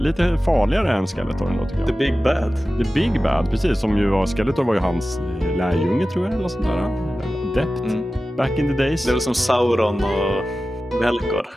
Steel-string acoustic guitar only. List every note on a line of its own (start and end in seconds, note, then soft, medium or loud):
0.00 0.20 F#2 medium
0.00 0.52 A#3 soft
0.00 0.83 A#4 soft
0.21 1.13 F#2 medium
0.53 1.44 A#3 soft
0.84 1.10 A#4 soft
1.15 2.05 F#2 medium
1.46 2.37 A#3 medium
1.76 3.58 E4 medium
2.06 2.97 F#2 medium
2.38 3.28 A#3 medium
2.68 2.84 F#4 medium
2.84 4.51 G#4 soft
2.99 3.88 F#2 medium
3.29 4.20 A#3 medium
3.59 4.77 E4 medium
3.89 4.80 F#2 medium
4.22 4.82 A#3 medium
4.52 4.78 A#4 medium
4.81 5.72 B2 medium
4.81 5.41 F#4 medium
5.12 6.04 D#4 soft
5.41 5.71 A4 medium
5.72 6.65 B2 medium
5.72 6.31 B4 medium
6.04 6.62 D#4 soft
6.31 7.21 F#4 medium
6.63 7.56 B2 medium
6.63 7.18 D#4 medium
6.97 11.39 F#3 soft
7.19 7.26 F4 medium
7.19 8.11 F#4 medium
7.57 8.44 B2 medium
7.88 8.45 D#4 soft
8.12 8.29 F#4 medium
8.43 9.04 A4 medium
8.48 9.37 B2 medium
9.05 9.21 A4 loud
9.36 10.30 B2 medium
9.36 9.99 F#4 medium
9.71 11.39 D#4 soft
9.99 10.91 A4 loud
10.32 11.22 B2 medium
10.91 11.22 B4 loud
11.22 11.39 B2 medium
11.22 11.39 A4 loud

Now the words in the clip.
Lite farligare än Skeletor ändå tycker jag. The Big Bad. The Big Bad, precis. Som ju var, Skeletor var ju hans eh, lärjunge tror jag, eller sånt där. Eller adept. Mm. Back in the days. Det är väl som Sauron och Melkor.